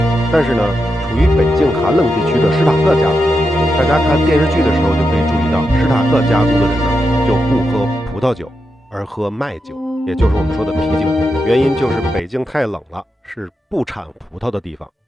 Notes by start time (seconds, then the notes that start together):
Already playing: A#1 A#2 A#3 A#4 D5 F5 A#5
1.17 D#2 D#3 G4 A#4 D#5 F5 A#5, taiko
1.75 F4
2.16 G#4
2.32 G4
3.45 F4
3.99 D#4
4.40 D4
4.55 C4
5.12 A#3
5.69 A#1 A#2 C4 A#4 D5 F5 A#5, taiko
6.25 D4
6.82 C4
9.65 C4
10.20 D#2 D#4 A#4 G5, taiko
10.34 D#2 G4 A#4
10.48 D#2 D#4 A#4
10.76 D#2 A#4
10.90 D#2 G4 A#4
11.04 D#2 D#4 A#4
11.18 D#2 G4 A#4
11.32 D#2 G4 A#4
11.60 D#2 D#4 A#4
11.75 D#2 G4 A#4
11.87 D#2 F4 A#4
12.03 D#2 G4 A#4